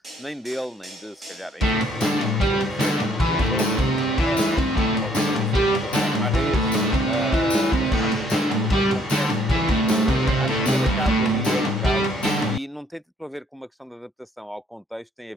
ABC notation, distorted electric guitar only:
X:1
M:4/4
L:1/8
Q:1/4=153
K:Am
V:1 name="Distorted electric guitar" clef=bass
z8 | [A,,A,] A,, [D,D] A,, [G,G] z [D,D] A,, | [E,E] [A,,A,]2 [C,C]2 [E,E]2 [C,C] | [A,,A,] A,, [D,D] A,, [G,G] z [D,D] A,, |
[E,E] [A,,A,]2 [C,C]2 [E,E]2 [C,C] | [A,,A,] A,, [D,D] A,, [G,G] z [D,D] A,, | [E,E] [A,,A,]2 [C,C] [C,C] [A,,A,] [C,C] [G,,G,] | [A,,A,] A,, [D,D] A,, [G,G] z [D,D] A,, |]